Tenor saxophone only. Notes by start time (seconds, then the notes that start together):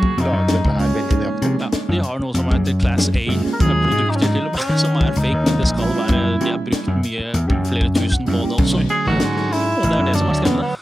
Already playing: F#4
0.20 D#4
0.80 C#4
3.53 A#4
3.61 G#4
4.10 D#4
4.16 C#4
4.23 D#4
4.57 C#4
5.19 D#4
5.81 E4
8.90 G#4
9.08 F#4
9.52 E4
10.15 D4
10.44 B3
10.62 B3